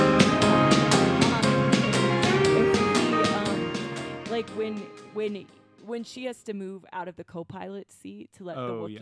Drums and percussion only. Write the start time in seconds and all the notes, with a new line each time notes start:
0.19 kick, snare, ride, tambourine
0.42 kick, ride, tambourine
0.71 snare, ride, tambourine
0.92 clap, ride, tambourine
1.21 kick, snare, ride, tambourine
1.43 kick, ride, tambourine
1.72 snare, ride, tambourine
1.93 clap, ride, tambourine
2.22 kick, snare, ride, tambourine
2.44 kick, ride, tambourine
2.74 snare, ride, tambourine
2.95 clap, ride, tambourine
3.24 kick, snare, ride, tambourine
3.45 kick, ride, tambourine
3.75 snare, ride, tambourine
3.97 clap, ride, tambourine
4.26 kick, snare, ride, tambourine
4.48 kick, ride, tambourine
4.77 snare, ride, tambourine
4.97 clap, ride, tambourine
5.27 kick, snare, ride, tambourine
5.48 kick, ride, tambourine
5.78 snare, ride, tambourine
5.99 clap, ride, tambourine
6.29 kick, snare, ride, tambourine